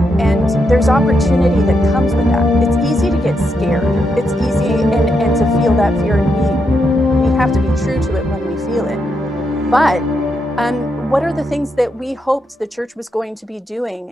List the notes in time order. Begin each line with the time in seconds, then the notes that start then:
Already playing: F3 D4 A4 D5
0.10 D2 F3 G3
0.25 D2 D3
0.39 D2 F3 A3
0.54 D2 D3 A3
0.68 D2 D3
0.83 D2 F3
0.97 D2 D3 A3
1.12 D2 D3
1.24 D2 F3
1.40 D2 F3
1.53 D2 G3 A#4
1.68 D2 G4
1.82 D2 G4
1.97 D2 G4
2.10 D2 G3 A#3
2.25 D2 A#3
2.39 D2 A#3
2.54 D2 G3
2.68 D2 A#3
2.83 D2 D3 D4
2.97 D2 G3
3.11 D2 A#3
3.25 D2 D3 D4
3.39 D2 G3
3.54 D2 F3
3.68 D2 A#3
3.80 D2 F3 G3 A#3 D4 D5
3.97 D2 A#4
4.11 D2 A#4
4.25 D2 A#4
4.40 D2 A#3
4.54 D2 D4
4.67 D2 A3 D4
4.82 D2 A#3
4.96 D2 A#3 D4
5.11 D2 D3 F4
5.25 D2 A#3
5.39 D2 D4
5.54 D2 D3 F4
5.68 D2 A#3
5.82 D2 F3
5.96 D2 D4
6.09 D2 C3 G3 E4 G4 C5
6.25 D2 C4
6.39 D2 C4
6.53 D2 C4
6.66 D2 C3 C4
6.82 D2 E3
6.96 D2 E3
7.10 D2 C3
7.25 D2 E3
7.39 D2 D3 G3
7.53 D2 C3
7.68 D2 E3
7.82 D2 D3 G3
7.96 D2 C3
8.11 D2
8.24 D2 E3
8.38 D2 A3 D4 F4 D5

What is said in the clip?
and there's opportunity that comes with that. It's easy to get scared. It's mm-hmm. easy and and to feel that fear and we we have to be true to it when we feel it. But um, what are the things that we hoped the church was going to be doing